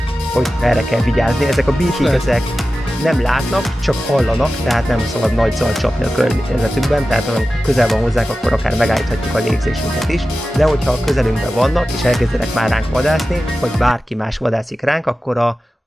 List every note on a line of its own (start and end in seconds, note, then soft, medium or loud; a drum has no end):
0.00 0.27 D#2 loud
0.00 4.20 A#4 medium
0.00 4.20 A#5 medium
0.07 cross-stick medium
0.19 open hi-hat loud
0.33 0.67 D#2 medium
0.33 0.83 F#3 medium
0.33 0.83 C#4 medium
0.33 0.84 D#4 medium
0.33 0.84 F4 medium
0.33 0.84 A#4 loud
0.33 closed hi-hat medium
0.46 0.54 A#4 medium
0.46 kick loud
0.46 clap loud
0.46 closed hi-hat medium
0.59 0.67 F4 medium
0.59 closed hi-hat medium
0.73 0.82 D#2 medium
0.73 0.80 D#4 loud
0.73 open hi-hat loud
0.87 1.23 F#3 medium
0.87 1.23 C#4 medium
0.87 1.23 D#4 medium
0.87 1.24 F4 medium
0.87 1.24 D#5 medium
1.00 1.07 F4 medium
1.00 muted fingered electric bass stroke soft
1.00 kick loud
1.00 closed hi-hat medium
1.13 1.46 D#2 loud
1.13 1.23 D#4 loud
1.26 1.76 F#3 loud
1.26 1.76 C#4 medium
1.26 1.77 D#4 medium
1.26 1.77 F4 medium
1.26 1.77 D#5 loud
1.26 open hi-hat loud
1.40 1.50 D#4 medium
1.53 1.86 D#2 medium
1.53 1.60 A#4 medium
1.53 kick loud
1.53 clap loud
1.53 closed hi-hat medium
1.79 2.43 F#3 medium
1.79 2.43 D4 medium
1.79 2.43 F4 medium
1.79 2.44 G#4 loud
1.79 open hi-hat loud
1.93 1.99 C#4 medium
1.93 closed hi-hat medium
2.06 2.39 A#1 loud
2.06 2.16 A#3 medium
2.06 kick loud
2.06 closed hi-hat medium
2.19 cross-stick medium
2.19 closed hi-hat medium
2.33 kick medium
2.33 open hi-hat loud
2.46 2.79 A#1 medium
2.46 2.96 F#3 medium
2.46 2.96 D4 medium
2.46 2.96 F4 medium
2.46 2.96 G#4 medium
2.46 cross-stick medium
2.46 closed hi-hat medium
2.59 2.66 F4 medium
2.59 kick loud
2.59 clap loud
2.59 closed hi-hat medium
2.73 2.79 B3 medium
2.73 closed hi-hat soft
2.86 2.95 A#1 loud
2.86 2.92 A#3 loud
2.86 cross-stick medium
2.86 open hi-hat loud
2.99 3.14 F#3 medium
2.99 3.14 B3 medium
2.99 3.14 D4 medium
2.99 3.14 F4 medium
2.99 3.14 A#4 medium
2.99 closed hi-hat medium
3.12 3.19 B3 medium
3.12 kick loud
3.12 closed hi-hat medium
3.26 3.59 A#1 loud
3.26 3.36 A#3 loud
3.26 closed hi-hat medium
3.39 3.49 F#3 loud
3.39 3.49 B3 medium
3.39 3.49 D4 medium
3.39 3.49 F4 medium
3.39 3.49 G#4 loud
3.39 open hi-hat loud
3.52 3.67 F#3 medium
3.52 3.62 A#3 medium
3.52 3.67 B3 medium
3.52 3.67 D4 medium
3.52 3.67 F4 medium
3.52 3.67 G#4 medium
3.52 open hi-hat medium
3.65 3.98 A#1 loud
3.65 3.72 F4 medium
3.65 kick loud
3.65 clap loud
3.79 closed hi-hat medium
3.91 4.55 F#3 medium
3.91 4.55 C#4 medium
3.91 4.55 D#4 medium
3.91 4.56 F4 medium
3.91 4.56 C#5 medium
3.91 open hi-hat loud
4.05 4.12 G#3 medium
4.05 closed hi-hat medium
4.18 4.52 D#2 loud
4.18 12.69 F#3 medium
4.18 4.29 D#4 medium
4.18 12.67 F5 medium
4.18 kick loud
4.18 closed hi-hat medium
4.18 crash medium
4.33 cross-stick medium
4.45 open hi-hat loud
4.58 4.91 D#2 medium
4.58 5.08 F#3 medium
4.58 5.08 C#4 medium
4.58 5.08 D#4 medium
4.58 5.09 F4 medium
4.58 5.09 A#4 loud
4.58 closed hi-hat medium
4.71 4.78 A#4 medium
4.71 kick loud
4.71 clap loud
4.71 closed hi-hat medium
4.85 4.92 F4 medium
4.85 closed hi-hat medium
4.98 5.07 D#2 medium
4.98 5.05 D#4 loud
4.98 cross-stick medium
4.98 open hi-hat loud
5.11 5.48 F#3 medium
5.11 5.48 C#4 medium
5.11 5.48 D#4 medium
5.11 5.49 F4 medium
5.11 5.49 D#5 medium
5.24 5.31 F4 medium
5.24 muted fingered electric bass stroke soft
5.24 kick loud
5.24 closed hi-hat medium
5.38 5.71 D#2 loud
5.38 5.48 D#4 loud
5.51 6.01 F#3 medium
5.51 6.01 C#4 medium
5.51 6.01 D#4 medium
5.51 6.01 F4 medium
5.51 6.02 D#5 loud
5.51 open hi-hat loud
5.64 5.74 D#4 medium
5.76 6.11 D#2 medium
5.76 5.84 A#4 medium
5.76 kick loud
5.76 clap loud
5.76 closed hi-hat medium
6.03 6.67 G#3 loud
6.03 6.67 B3 medium
6.03 6.68 D#4 medium
6.03 6.68 F#4 medium
6.03 6.68 A#4 loud
6.03 open hi-hat loud
6.17 6.24 C#4 medium
6.17 closed hi-hat medium
6.30 6.64 G#1 loud
6.30 6.41 G#4 medium
6.30 kick loud
6.30 closed hi-hat loud
6.44 cross-stick medium
6.58 open hi-hat loud
6.70 7.04 G#1 medium
6.70 7.20 G#3 medium
6.70 7.21 B3 medium
6.70 7.21 D#4 medium
6.70 7.21 F#4 medium
6.70 7.21 A#4 medium
6.70 closed hi-hat medium
6.83 6.91 D#5 medium
6.83 kick loud
6.83 clap loud
6.83 closed hi-hat medium
6.97 7.04 A#4 medium
6.97 closed hi-hat medium
7.10 7.20 G#1 loud
7.10 7.17 G#4 loud
7.10 open hi-hat loud
7.23 7.38 G#3 medium
7.23 7.38 B3 medium
7.23 7.39 D#4 medium
7.23 7.39 F#4 medium
7.23 7.39 B4 medium
7.36 7.44 A#4 medium
7.36 kick loud
7.36 closed hi-hat loud
7.50 7.83 G#1 loud
7.50 7.60 G#4 loud
7.64 open hi-hat loud
7.77 7.87 G#4 medium
7.77 open hi-hat medium
7.90 8.23 G#1 medium
7.90 7.97 D#5 medium
7.90 kick loud
7.90 clap loud
8.17 open hi-hat loud
8.30 8.37 F#4 medium
8.30 closed hi-hat medium
8.43 8.76 D#2 loud
8.43 8.54 D#4 medium
8.43 kick loud
8.43 closed hi-hat medium
8.58 cross-stick medium
8.70 open hi-hat loud
8.83 9.16 D#2 medium
8.83 9.33 F#3 medium
8.83 9.33 C#4 medium
8.83 9.33 D#4 medium
8.83 9.33 F4 medium
8.83 9.34 A#4 loud
8.83 closed hi-hat medium
8.96 9.03 A#4 medium
8.96 kick loud
8.96 clap loud
8.96 closed hi-hat medium
9.10 9.16 F4 medium
9.10 closed hi-hat medium
9.23 9.32 D#2 loud
9.23 9.30 D#4 loud
9.23 cross-stick medium
9.23 open hi-hat loud
9.36 9.73 F#3 medium
9.36 9.73 C#4 medium
9.36 9.73 D#4 medium
9.36 9.73 F4 medium
9.36 9.73 D#5 medium
9.49 9.56 F4 medium
9.49 muted fingered electric bass stroke soft
9.49 kick loud
9.49 closed hi-hat medium
9.63 9.96 D#2 loud
9.63 9.73 D#4 loud
9.76 10.26 F#3 loud
9.76 10.26 C#4 medium
9.76 10.26 D#4 medium
9.76 10.26 F4 medium
9.76 10.26 D#5 loud
9.76 open hi-hat loud
9.89 9.99 D#4 medium
10.02 10.36 D#2 medium
10.02 10.09 A#4 medium
10.02 kick loud
10.02 clap loud
10.28 10.92 F#3 medium
10.28 10.93 D4 medium
10.28 10.93 F4 medium
10.28 10.93 G#4 loud
10.28 open hi-hat loud
10.42 10.49 C#4 medium
10.42 closed hi-hat medium
10.54 10.89 A#1 loud
10.54 10.66 A#3 medium
10.54 kick loud
10.54 closed hi-hat medium
10.68 cross-stick medium
10.68 clap soft
10.81 kick medium
10.81 open hi-hat loud
10.95 11.29 A#1 medium
10.95 11.45 F#3 medium
10.95 11.46 D4 medium
10.95 11.46 F4 medium
10.95 11.46 G#4 medium
10.95 closed hi-hat medium
11.09 11.16 F4 medium
11.09 kick loud
11.09 clap loud
11.09 closed hi-hat medium
11.22 11.29 B3 medium
11.22 closed hi-hat medium
11.35 11.44 A#1 medium
11.35 11.42 A#3 loud
11.35 open hi-hat loud
11.48 11.63 F#3 medium
11.48 11.63 B3 medium
11.48 11.63 D4 medium
11.48 11.64 F4 medium
11.48 11.64 A#4 medium
11.61 11.69 B3 medium
11.61 kick loud
11.61 closed hi-hat medium
11.75 12.08 A#1 loud
11.75 11.85 A#3 loud
11.88 11.98 F#3 loud
11.88 11.98 B3 medium
11.88 11.99 D4 medium
11.88 11.99 F4 medium
11.88 11.99 G#4 loud
11.88 open hi-hat loud
12.01 12.16 F#3 medium
12.01 12.16 B3 medium
12.01 12.12 D4 loud
12.01 12.16 D4 medium
12.01 12.16 F4 medium
12.01 12.17 G#4 medium
12.01 open hi-hat medium
12.14 12.48 A#1 medium
12.14 12.19 A#3 loud
12.14 kick loud
12.14 clap loud
12.28 12.35 A#3 loud
12.40 13.04 F#3 medium
12.40 13.05 C#4 medium
12.40 13.05 D#4 medium
12.40 13.05 F4 medium
12.40 13.05 C#5 medium
12.40 open hi-hat loud
12.55 closed hi-hat medium
12.68 13.01 D#2 loud
12.68 12.78 D#4 medium
12.68 13.91 F5 medium
12.68 kick loud
12.68 closed hi-hat medium
12.82 cross-stick medium
12.94 open hi-hat loud
13.08 13.41 D#2 medium
13.08 13.58 F#3 medium
13.08 13.58 C#4 medium
13.08 13.58 D#4 medium
13.08 13.58 F4 medium
13.08 13.58 A#4 loud
13.08 closed hi-hat medium
13.20 13.28 A#4 medium
13.20 kick loud
13.20 clap loud
13.20 closed hi-hat medium
13.34 13.41 F4 medium
13.34 closed hi-hat soft
13.47 13.57 D#2 loud
13.47 13.54 D#4 loud
13.47 cross-stick medium
13.47 open hi-hat loud
13.61 13.91 F#3 medium
13.61 13.91 C#4 medium
13.61 13.91 D#4 medium
13.61 13.91 F4 medium
13.61 13.91 D#5 medium
13.74 13.81 F4 medium
13.74 muted fingered electric bass stroke soft
13.74 kick loud
13.74 closed hi-hat medium
13.87 13.91 D#2 loud
13.87 13.91 D#4 loud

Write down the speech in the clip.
hogy merre kell vigyázni. Ezek a BT-k, ezek nem látnak, csak hallanak, tehát nem szabad nagy zaj csapni a környezetükben, tehát amikor közel van hozzánk, akkor akár megállíthatjuk a légzésünket is, de hogyha a közelünkben vannak, és elkezdenek már ránk vadászni, vagy bárki más vadászik ránk, akkor a,